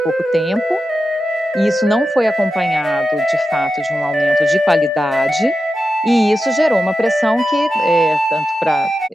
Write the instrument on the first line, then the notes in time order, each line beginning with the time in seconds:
recorder
Already playing: B4
0.09 C5
0.25 B4
0.56 E5
0.90 D#5
1.20 E5
1.54 C5
1.87 D5
2.22 E5
2.52 F#5
2.84 D#5
3.17 E5
3.50 F#5
3.80 E5
4.14 D5
5.12 E5
5.29 F#5
5.44 E5
5.75 A5
6.08 G5
6.41 E5
7.06 D5
7.38 B5
7.70 A5
8.68 G5
9.00 F#5